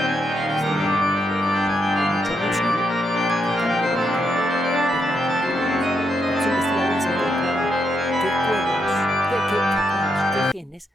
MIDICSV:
0, 0, Header, 1, 2, 480
1, 0, Start_track
1, 0, Tempo, 535236
1, 543, Time_signature, 3, 2, 24, 8
1, 6780, Tempo, 549954
1, 9362, End_track
2, 0, Start_track
2, 0, Title_t, "Pipe organ"
2, 0, Program_c, 0, 19
2, 0, Note_on_c, 0, 27, 76
2, 0, Note_on_c, 0, 39, 72
2, 66, Note_on_c, 0, 80, 72
2, 166, Note_off_c, 0, 80, 0
2, 187, Note_on_c, 0, 79, 67
2, 235, Note_on_c, 0, 51, 60
2, 292, Note_off_c, 0, 79, 0
2, 314, Note_on_c, 0, 77, 54
2, 373, Note_off_c, 0, 51, 0
2, 411, Note_off_c, 0, 77, 0
2, 431, Note_on_c, 0, 79, 62
2, 509, Note_off_c, 0, 39, 0
2, 510, Note_off_c, 0, 27, 0
2, 530, Note_off_c, 0, 79, 0
2, 547, Note_on_c, 0, 43, 82
2, 550, Note_on_c, 0, 70, 74
2, 551, Note_on_c, 0, 31, 81
2, 654, Note_off_c, 0, 70, 0
2, 670, Note_on_c, 0, 67, 56
2, 708, Note_on_c, 0, 62, 60
2, 775, Note_off_c, 0, 67, 0
2, 792, Note_on_c, 0, 50, 60
2, 850, Note_off_c, 0, 62, 0
2, 896, Note_off_c, 0, 50, 0
2, 902, Note_on_c, 0, 74, 56
2, 1011, Note_off_c, 0, 74, 0
2, 1028, Note_on_c, 0, 67, 67
2, 1134, Note_off_c, 0, 67, 0
2, 1146, Note_on_c, 0, 70, 61
2, 1253, Note_off_c, 0, 70, 0
2, 1271, Note_on_c, 0, 74, 72
2, 1348, Note_on_c, 0, 62, 57
2, 1376, Note_off_c, 0, 74, 0
2, 1387, Note_on_c, 0, 79, 62
2, 1490, Note_off_c, 0, 62, 0
2, 1493, Note_off_c, 0, 79, 0
2, 1511, Note_on_c, 0, 80, 68
2, 1611, Note_off_c, 0, 80, 0
2, 1627, Note_on_c, 0, 79, 71
2, 1672, Note_on_c, 0, 50, 63
2, 1734, Note_off_c, 0, 79, 0
2, 1754, Note_on_c, 0, 77, 52
2, 1813, Note_off_c, 0, 50, 0
2, 1853, Note_off_c, 0, 77, 0
2, 1872, Note_on_c, 0, 79, 61
2, 1953, Note_off_c, 0, 43, 0
2, 1955, Note_off_c, 0, 31, 0
2, 1972, Note_off_c, 0, 79, 0
2, 1994, Note_on_c, 0, 34, 89
2, 1994, Note_on_c, 0, 46, 90
2, 1996, Note_on_c, 0, 70, 83
2, 2099, Note_off_c, 0, 70, 0
2, 2118, Note_on_c, 0, 67, 67
2, 2152, Note_on_c, 0, 62, 62
2, 2221, Note_off_c, 0, 67, 0
2, 2231, Note_on_c, 0, 58, 70
2, 2293, Note_off_c, 0, 62, 0
2, 2337, Note_off_c, 0, 58, 0
2, 2347, Note_on_c, 0, 74, 65
2, 2454, Note_off_c, 0, 74, 0
2, 2471, Note_on_c, 0, 67, 68
2, 2575, Note_off_c, 0, 67, 0
2, 2590, Note_on_c, 0, 70, 62
2, 2694, Note_off_c, 0, 70, 0
2, 2714, Note_on_c, 0, 74, 76
2, 2790, Note_on_c, 0, 62, 63
2, 2816, Note_off_c, 0, 74, 0
2, 2828, Note_on_c, 0, 79, 67
2, 2929, Note_off_c, 0, 62, 0
2, 2932, Note_off_c, 0, 79, 0
2, 2949, Note_on_c, 0, 80, 91
2, 3048, Note_off_c, 0, 80, 0
2, 3078, Note_on_c, 0, 79, 80
2, 3111, Note_on_c, 0, 58, 70
2, 3179, Note_off_c, 0, 79, 0
2, 3191, Note_on_c, 0, 77, 54
2, 3250, Note_off_c, 0, 58, 0
2, 3289, Note_off_c, 0, 77, 0
2, 3303, Note_on_c, 0, 79, 68
2, 3390, Note_off_c, 0, 34, 0
2, 3390, Note_off_c, 0, 46, 0
2, 3404, Note_off_c, 0, 79, 0
2, 3424, Note_on_c, 0, 72, 93
2, 3425, Note_on_c, 0, 29, 96
2, 3427, Note_on_c, 0, 41, 89
2, 3530, Note_off_c, 0, 72, 0
2, 3549, Note_on_c, 0, 69, 61
2, 3585, Note_on_c, 0, 62, 63
2, 3652, Note_off_c, 0, 69, 0
2, 3667, Note_on_c, 0, 48, 72
2, 3726, Note_off_c, 0, 62, 0
2, 3771, Note_off_c, 0, 48, 0
2, 3787, Note_on_c, 0, 74, 67
2, 3891, Note_off_c, 0, 74, 0
2, 3903, Note_on_c, 0, 69, 77
2, 4009, Note_off_c, 0, 69, 0
2, 4028, Note_on_c, 0, 72, 66
2, 4133, Note_off_c, 0, 72, 0
2, 4149, Note_on_c, 0, 74, 80
2, 4221, Note_on_c, 0, 62, 72
2, 4254, Note_off_c, 0, 74, 0
2, 4256, Note_on_c, 0, 81, 77
2, 4365, Note_off_c, 0, 62, 0
2, 4366, Note_off_c, 0, 81, 0
2, 4374, Note_on_c, 0, 83, 84
2, 4480, Note_off_c, 0, 83, 0
2, 4496, Note_on_c, 0, 81, 81
2, 4540, Note_on_c, 0, 48, 73
2, 4605, Note_off_c, 0, 81, 0
2, 4623, Note_on_c, 0, 79, 55
2, 4683, Note_off_c, 0, 48, 0
2, 4725, Note_off_c, 0, 79, 0
2, 4741, Note_on_c, 0, 81, 76
2, 4827, Note_off_c, 0, 29, 0
2, 4828, Note_off_c, 0, 41, 0
2, 4843, Note_off_c, 0, 81, 0
2, 4851, Note_on_c, 0, 30, 86
2, 4851, Note_on_c, 0, 42, 106
2, 4852, Note_on_c, 0, 72, 89
2, 4962, Note_off_c, 0, 72, 0
2, 4971, Note_on_c, 0, 69, 70
2, 5016, Note_on_c, 0, 60, 62
2, 5082, Note_off_c, 0, 69, 0
2, 5097, Note_on_c, 0, 54, 78
2, 5160, Note_off_c, 0, 60, 0
2, 5204, Note_off_c, 0, 54, 0
2, 5216, Note_on_c, 0, 75, 70
2, 5324, Note_off_c, 0, 75, 0
2, 5333, Note_on_c, 0, 69, 75
2, 5442, Note_off_c, 0, 69, 0
2, 5452, Note_on_c, 0, 72, 62
2, 5562, Note_off_c, 0, 72, 0
2, 5572, Note_on_c, 0, 75, 72
2, 5653, Note_on_c, 0, 60, 59
2, 5682, Note_off_c, 0, 75, 0
2, 5696, Note_on_c, 0, 81, 72
2, 5798, Note_off_c, 0, 60, 0
2, 5804, Note_off_c, 0, 81, 0
2, 5822, Note_on_c, 0, 83, 77
2, 5923, Note_off_c, 0, 83, 0
2, 5945, Note_on_c, 0, 81, 73
2, 5978, Note_on_c, 0, 54, 71
2, 6049, Note_off_c, 0, 81, 0
2, 6062, Note_on_c, 0, 79, 59
2, 6121, Note_off_c, 0, 54, 0
2, 6162, Note_off_c, 0, 79, 0
2, 6182, Note_on_c, 0, 81, 75
2, 6257, Note_off_c, 0, 42, 0
2, 6258, Note_off_c, 0, 30, 0
2, 6283, Note_off_c, 0, 81, 0
2, 6302, Note_on_c, 0, 29, 99
2, 6305, Note_on_c, 0, 41, 95
2, 6307, Note_on_c, 0, 72, 86
2, 6411, Note_off_c, 0, 72, 0
2, 6420, Note_on_c, 0, 68, 74
2, 6453, Note_on_c, 0, 60, 64
2, 6527, Note_off_c, 0, 68, 0
2, 6538, Note_on_c, 0, 48, 68
2, 6599, Note_off_c, 0, 60, 0
2, 6646, Note_off_c, 0, 48, 0
2, 6656, Note_on_c, 0, 77, 60
2, 6765, Note_off_c, 0, 77, 0
2, 6784, Note_on_c, 0, 68, 66
2, 6887, Note_off_c, 0, 68, 0
2, 6907, Note_on_c, 0, 72, 61
2, 7008, Note_off_c, 0, 72, 0
2, 7024, Note_on_c, 0, 77, 65
2, 7104, Note_on_c, 0, 60, 62
2, 7125, Note_off_c, 0, 77, 0
2, 7143, Note_on_c, 0, 80, 60
2, 7241, Note_off_c, 0, 60, 0
2, 7244, Note_off_c, 0, 80, 0
2, 7266, Note_on_c, 0, 83, 68
2, 7361, Note_off_c, 0, 83, 0
2, 7379, Note_on_c, 0, 80, 71
2, 7426, Note_on_c, 0, 48, 63
2, 7482, Note_off_c, 0, 80, 0
2, 7503, Note_on_c, 0, 79, 46
2, 7562, Note_off_c, 0, 48, 0
2, 7599, Note_off_c, 0, 79, 0
2, 7616, Note_on_c, 0, 80, 54
2, 7697, Note_off_c, 0, 29, 0
2, 7698, Note_off_c, 0, 41, 0
2, 7716, Note_off_c, 0, 80, 0
2, 7728, Note_on_c, 0, 31, 73
2, 7729, Note_on_c, 0, 71, 72
2, 7730, Note_on_c, 0, 43, 81
2, 7837, Note_off_c, 0, 71, 0
2, 7865, Note_on_c, 0, 67, 60
2, 7899, Note_on_c, 0, 55, 53
2, 7967, Note_off_c, 0, 67, 0
2, 7981, Note_on_c, 0, 50, 58
2, 8040, Note_off_c, 0, 55, 0
2, 8085, Note_off_c, 0, 50, 0
2, 8100, Note_on_c, 0, 74, 54
2, 8205, Note_off_c, 0, 74, 0
2, 8216, Note_on_c, 0, 67, 62
2, 8323, Note_off_c, 0, 67, 0
2, 8337, Note_on_c, 0, 71, 51
2, 8444, Note_off_c, 0, 71, 0
2, 8452, Note_on_c, 0, 74, 52
2, 8535, Note_on_c, 0, 55, 52
2, 8561, Note_off_c, 0, 74, 0
2, 8574, Note_on_c, 0, 79, 58
2, 8679, Note_off_c, 0, 55, 0
2, 8682, Note_off_c, 0, 79, 0
2, 8698, Note_on_c, 0, 81, 67
2, 8799, Note_off_c, 0, 81, 0
2, 8819, Note_on_c, 0, 79, 59
2, 8859, Note_on_c, 0, 50, 51
2, 8926, Note_off_c, 0, 79, 0
2, 8933, Note_on_c, 0, 77, 42
2, 9002, Note_off_c, 0, 50, 0
2, 9038, Note_off_c, 0, 77, 0
2, 9057, Note_on_c, 0, 79, 53
2, 9143, Note_off_c, 0, 31, 0
2, 9144, Note_off_c, 0, 43, 0
2, 9158, Note_off_c, 0, 79, 0
2, 9174, Note_on_c, 0, 36, 78
2, 9175, Note_on_c, 0, 48, 79
2, 9175, Note_on_c, 0, 79, 93
2, 9362, Note_off_c, 0, 36, 0
2, 9362, Note_off_c, 0, 48, 0
2, 9362, Note_off_c, 0, 79, 0
2, 9362, End_track
0, 0, End_of_file